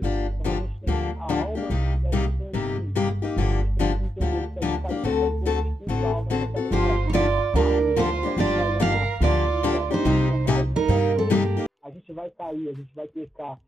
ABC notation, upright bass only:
X:1
M:4/4
L:1/8
Q:"Swing" 1/4=144
K:Gm
V:1 name="Upright bass" clef=bass
G,,,4 D,,4 | C,,4 G,,,4 | G,,,4 D,,4 | D,,4 A,,,4 |
G,,,4 D,,4 | G,,,4 D,,4 | C,,4 G,,4 |]